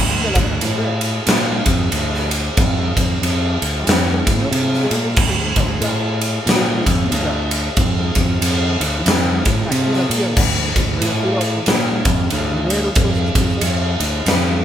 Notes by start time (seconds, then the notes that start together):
Already playing: D2
0.35 D2, kick, ride
0.61 A2, ride
1.01 ride
1.27 A#2, snare, ride
1.66 F2, kick, ride
1.92 D2, ride
2.14 snare
2.31 ride
2.57 F2, kick, ride
2.96 F2, kick, ride
3.22 F2, ride
3.62 D2, ride
3.87 F2, snare, ride
4.27 A2, kick, ride
4.51 C3, ride
4.74 snare
4.90 A#2, ride
5.16 D2, kick, crash
5.56 D2, kick, ride
5.81 A2, ride
6.21 ride
6.46 A#2, snare, ride
6.86 F2, kick, ride
7.11 D2, ride
7.51 ride
7.77 F2, kick, ride
8.15 F2, kick, ride
8.41 F2, ride
8.80 D2, ride
9.06 F2, snare, ride
9.45 A2, kick, ride
9.71 C3, ride
9.93 snare
10.09 A#2, ride
10.37 D2, kick, crash
10.76 D2, kick, ride
11.01 A2, ride
11.41 ride
11.66 A#2, snare, ride
12.05 F2, kick, ride
12.30 D2, ride
12.70 ride
12.95 F2, kick, ride
13.35 F2, kick, ride
13.61 F2, ride
14.00 D2, ride
14.26 F2, snare, ride